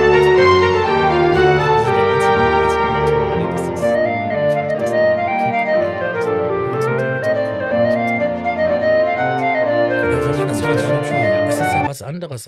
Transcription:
Already playing: lute D2, cello section D2, double bass section D2, viola section F#4, recorder A4, violin section A5
0.01 lute D5
0.12 lute A4, recorder A#4, violin section A#5
0.25 lute D4
0.37 double bass section F#1, cello section F#2, lute F#2 A4, recorder C5, violin section C6
0.50 lute G4
0.61 lute A4, recorder A#4, violin section A#5
0.74 lute D4, recorder A4, violin section A5
0.86 double bass section D#2, cello section D#2, lute D#2, viola section G4, recorder A4, violin section G5
0.90 recorder G4
0.98 lute A#4
1.10 lute D#4, recorder F4, violin section F5
1.23 lute A#3
1.35 cello section D2, double bass section D2, lute D2, recorder F#4, viola section A4, violin section F#5
1.47 lute D5
1.59 recorder A4, lute A4, violin section A5
1.72 lute D4
1.84 double bass section G1, lute G2, cello section G2, recorder G4 A4, viola section A#4, violin section G5
1.96 lute D5
2.09 lute G4
2.21 lute D4
2.33 double bass section D#2, lute D#2 G4, cello section D#2
2.45 lute F4
2.58 lute G4
2.70 lute D4
2.83 double bass section D2, lute D2 A#3, cello section D2
2.95 lute D5
3.07 lute G4
3.20 lute D4
3.32 double bass section F1, lute F2 G4, cello section F2
3.44 lute F4
3.56 lute G4
3.69 lute D4
3.76 lute A#3 D4 F4
3.81 lute A#2, cello section A#2, viola section A#3, violin section D4 F4, recorder D5
3.95 recorder D#5
4.06 recorder F5
4.30 lute D3, cello section D3, viola section A3, recorder D#5
4.34 recorder D5
4.55 recorder F5
4.68 recorder D#5
4.74 lute A#3 D#4 G4
4.79 lute A#2, cello section A#2, violin section F4 G4, recorder D5
4.91 recorder D#5
5.17 recorder F5
5.28 viola section G3, cello section A#3, lute A#3, violin section D#4 G4, recorder G5
5.52 recorder F5
5.66 recorder D#5
5.72 lute C4 D#4 F4
5.76 lute A2, cello section A2, viola section F3, violin section F4, recorder D#5
5.80 recorder D5
6.01 recorder C5
6.14 recorder A#4
6.25 cello section A#2, lute A#2, violin section D4, recorder A4
6.50 recorder G4
6.74 lute C3, cello section C3, viola section A3, violin section C4 F4, recorder A4
6.87 recorder A#4
6.98 recorder C5
7.23 lute A2, cello section A2, violin section C4 D#4, viola section C4, recorder D#5
7.35 recorder D5
7.60 recorder C5
7.66 lute A#3 D4 F4
7.71 lute A#2, cello section A#2, viola section A#3, violin section F4, recorder D5
7.85 recorder D#5
7.96 recorder F5
8.20 cello section F2, lute F2, violin section D4, recorder D5
8.44 recorder F5
8.57 recorder D#5
8.64 lute C4 D#4 F#4
8.69 cello section A2, lute A2, viola section C4, violin section F4, recorder D5
8.80 recorder D#5
9.06 recorder F5
9.17 cello section C3, lute C3, violin section D#4 A4, recorder F#5
9.41 recorder F5
9.55 recorder D#5
9.61 lute A#3 F4
9.65 lute A#2, cello section A#2, viola section D4, violin section F4 A#4, recorder D5
9.90 recorder C5
10.03 recorder A#4
10.14 lute C3, cello section C3, violin section F4, recorder A4
10.38 recorder G4
10.62 cello section D3, lute D3, violin section F4, recorder A#4
10.76 recorder C5
10.87 recorder D5
11.10 lute A2, cello section A2, viola section D4, violin section F4, recorder F5
11.23 recorder D#5
11.49 recorder D5
11.54 lute C4 D4 A4
11.59 cello section F#2, lute F#2, violin section F#4 A4, recorder F#5
11.73 recorder G5
11.84 recorder A5

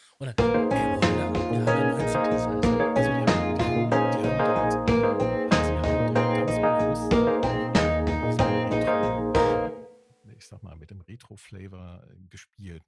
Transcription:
0.38 fm bass A#1, twelve-string acoustic guitar A#3, kick, closed hi-hat
0.54 tine electric piano A#3 D#4 G#4 C5
0.70 fm bass A#1, twelve-string acoustic guitar C#4, closed hi-hat
1.02 fm bass F2, tine electric piano A#3 D#4 G#4 C5, twelve-string acoustic guitar F4, snare, closed hi-hat
1.35 twelve-string acoustic guitar F4, kick, closed hi-hat
1.50 fm bass A#2
1.67 tine electric piano A#3 D#4 G#4 A#4, twelve-string acoustic guitar C#4, closed hi-hat
1.99 fm bass A#1, twelve-string acoustic guitar D#4, closed hi-hat
2.15 tine electric piano A#3 D#4 G#4 C5
2.31 fm bass A#1, closed hi-hat
2.63 fm bass A#1, twelve-string acoustic guitar A#3, kick, closed hi-hat
2.80 tine electric piano A#3 D#4 G#4 C#5
2.95 fm bass A#1, twelve-string acoustic guitar C#4, closed hi-hat
3.27 fm bass F2, tine electric piano A#3 D#4 G#4 D#5, twelve-string acoustic guitar F4, snare, closed hi-hat
3.59 twelve-string acoustic guitar F4, kick, snare, closed hi-hat
3.76 fm bass A#2
3.91 tine electric piano A#3 D#4 G#4 C5, twelve-string acoustic guitar C#4, closed hi-hat
4.23 fm bass A#1, twelve-string acoustic guitar D#4, tine electric piano C#5, closed hi-hat
4.39 tine electric piano A#3 D#4 G#4 C5
4.55 fm bass A#1, tine electric piano G#5, closed hi-hat
4.87 fm bass A#1, twelve-string acoustic guitar A#3, kick, closed hi-hat
5.03 tine electric piano A#3 D#4 G#4 C5
5.20 fm bass A#1, twelve-string acoustic guitar C4, closed hi-hat
5.51 fm bass D#2, tine electric piano A#3 D#4 G#4 C5, twelve-string acoustic guitar D#4, snare, closed hi-hat
5.84 twelve-string acoustic guitar D#4, kick, closed hi-hat
6.00 fm bass A#2
6.15 tine electric piano A#3 D#4 G#4 C5, twelve-string acoustic guitar C4, closed hi-hat
6.47 fm bass A#1, twelve-string acoustic guitar D#4, closed hi-hat
6.63 tine electric piano A#3 D#4 G#4 D#5
6.79 fm bass A#1, closed hi-hat
7.11 fm bass A#1, twelve-string acoustic guitar A#3, kick, closed hi-hat
7.27 tine electric piano A#3 D#4 G#4 C5
7.42 fm bass A#1, twelve-string acoustic guitar C4, kick, closed hi-hat
7.75 fm bass D#2, tine electric piano A#3 D#4 G#4 D#5, twelve-string acoustic guitar D#4, snare, closed hi-hat
8.07 twelve-string acoustic guitar D#4, kick, closed hi-hat
8.23 fm bass A#2
8.39 tine electric piano A#3 D#4 G#4 C5, twelve-string acoustic guitar C4, kick, closed hi-hat
8.71 fm bass A#1, twelve-string acoustic guitar D#4, closed hi-hat
8.87 tine electric piano A#3 D#4 G#4 C5
9.03 fm bass A#1, closed hi-hat
9.35 fm bass A#1, tine electric piano A#3 D#4 G#4 C5, twelve-string acoustic guitar A#3, kick, crash

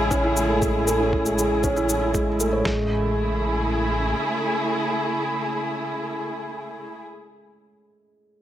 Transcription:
Already playing: detuned saw bass A1, string section C#3 E4 G#4, felt piano G#3 A3 C#4 E4 G#4
0.11 felt piano C#4, kick, shaker
0.23 felt piano E4
0.36 felt piano G#3, shaker
0.49 felt piano A3
0.61 felt piano G#3, kick, shaker
0.87 felt piano A3, shaker
1.00 felt piano C#4
1.12 felt piano E4, kick
1.25 felt piano G#3, shaker
1.38 felt piano G#4, shaker
1.64 felt piano C#4, kick, shaker
1.76 felt piano E4, shaker
1.89 felt piano E4, shaker
2.02 felt piano E4
2.14 felt piano G#3, kick, shaker
2.40 felt piano A3, shaker
2.53 felt piano C#5
2.65 detuned saw bass A1, string section C#3, felt piano G#3, kick, snare
2.73 string section A3
2.81 string section E4
2.88 string section G#4

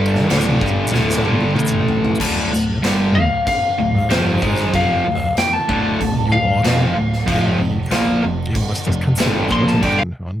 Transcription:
Already playing: picked electric bass G1, overdriven electric guitar G2 D3 G3
0.15 snare
0.28 picked electric bass D1, overdriven electric guitar D2 A2 D3, snare, crash
0.60 picked electric bass G1, overdriven electric guitar G2 D3 G3, kick
0.92 picked electric bass D1, overdriven electric guitar D2 A2 D3, snare
1.10 snare
1.23 picked electric bass G1, overdriven electric guitar G2 D3 G3, high tom
1.41 high tom
1.55 picked electric bass A1, overdriven electric guitar A2 E3 A3, mid tom
1.73 mid tom
1.88 floor tom
2.05 floor tom
2.20 picked electric bass D1, overdriven electric guitar D2 A2 D3, kick, crash
2.52 picked electric bass D1, overdriven electric guitar D2 A2
2.83 picked electric bass G1, overdriven electric guitar G2 D3 G3, snare, crash
3.15 picked electric bass D1, overdriven electric guitar D2 A2, lead electric guitar F5
3.47 lead electric guitar F5, muted overdriven electric guitar stroke, kick, crash
3.78 picked electric bass D1, overdriven electric guitar D2 A2
4.09 picked electric bass F1, overdriven electric guitar F2 C3 F3, lead electric guitar C5, snare, crash
4.41 picked electric bass G#1, overdriven electric guitar G#2 D#3 G#3, kick
4.60 snare
4.74 picked electric bass F1, overdriven electric guitar F2 C3 F3, lead electric guitar F5, kick, crash
5.05 picked electric bass D1, overdriven electric guitar D2 A2
5.37 lead electric guitar G5, snare, crash
5.53 lead electric guitar A5
5.68 picked electric bass D1, overdriven electric guitar D2 A2 D3, kick
6.00 picked electric bass D1, overdriven electric guitar D2 A2, kick, crash
6.32 picked electric bass D1, overdriven electric guitar D2 A2, lead electric guitar F5
6.63 picked electric bass F1, overdriven electric guitar F2 C3 F3, snare, crash
6.95 picked electric bass D1, overdriven electric guitar D2 A2
7.13 snare
7.27 picked electric bass F1, overdriven electric guitar F2 C3 F3, kick, crash
7.59 picked electric bass F1, overdriven electric guitar F2 C3
7.91 picked electric bass A#1, overdriven electric guitar A#2 F3 A#3, snare, crash
8.23 picked electric bass F1, overdriven electric guitar F2 C3
8.55 muted overdriven electric guitar stroke, kick, crash
8.72 snare
8.87 picked electric bass F1, overdriven electric guitar F2 C3
9.18 picked electric bass G1, overdriven electric guitar G2 D3 G3, snare, crash
9.49 picked electric bass A#1, overdriven electric guitar A#2 F3 A#3, lead electric guitar C6, kick
9.68 lead electric guitar A5, snare
9.82 picked electric bass G1, overdriven electric guitar G2 D3 G3, lead electric guitar G5, kick, crash
9.99 lead electric guitar F5

